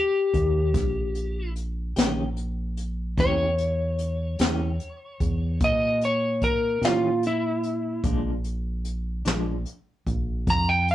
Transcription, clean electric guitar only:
1.96 D#3 A#3 C#4 G4
3.17 E3 A#3 C#4 G4
4.40 E3 A#3 C#4 G4
6.83 E3 A#3 C#4 G4
8.04 A#2 F3 G#3 D4
9.25 A#2 F3 G#3 D4

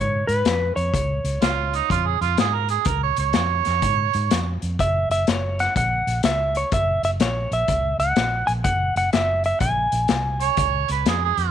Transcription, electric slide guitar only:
Already playing: C#5
0.27 B4
0.76 C#5
4.80 E5
5.11 E5
5.29 C#5
5.60 F#5
5.77 F#5
6.25 E5
6.57 C#5
6.74 E5
7.05 E5
7.21 C#5
7.53 E5
8.00 F#5
8.47 G#5
8.64 F#5
8.97 F#5
9.13 E5
9.46 E5
9.61 G#5

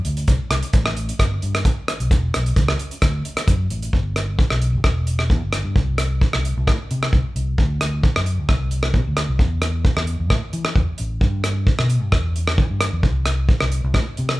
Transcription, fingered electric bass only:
0.05 D2
0.28 C2
0.50 C2
0.74 A1
1.19 G1
1.43 G2
2.00 B1
2.11 E1
2.35 B1
2.56 C#2
3.03 D2
3.48 F#2
3.70 A1
3.94 G1
4.51 B1
4.73 G1
4.84 E1
5.30 E2
5.43 G1
5.64 G2
5.76 C2
6.34 C2
6.57 C2
6.67 A2
6.91 C3
7.13 C2
7.36 C2
7.58 D2
8.16 F#2
8.39 D2
8.49 C2
8.94 C3
9.07 D2
9.29 C2
9.40 E2
9.97 E2
10.20 E2
10.30 A2
10.53 E3
10.76 E2
11.00 A1
11.21 G2
11.79 B2
12.02 G2
12.12 E2
12.58 E3
12.70 G2
12.93 E2
13.03 C2
13.61 C2
13.84 C2
13.94 A2
14.19 C3

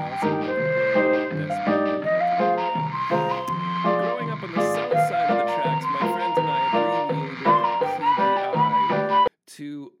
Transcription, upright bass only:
Already playing: G2
0.22 G2
0.57 C2
1.30 G2
1.66 G2
2.02 F2
2.75 C2
3.10 C2
3.48 F2
4.19 C2
4.56 G#1
4.74 A#1
4.92 A#1
5.64 F2
6.00 F2
6.37 A#1
7.09 F2
7.45 F2
7.81 G1
8.54 D2
8.89 D2

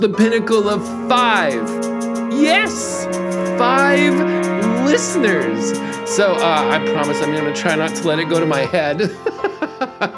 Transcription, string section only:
0.18 A#3 G#4 C#5
2.78 F#3 D#4 F4
5.40 G#3 C#4 A#4
8.01 D#3 C4 A#4

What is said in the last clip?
the pinnacle of five. Yes! Five listeners. So uh, I promise I'm going to try not to let it go to my head.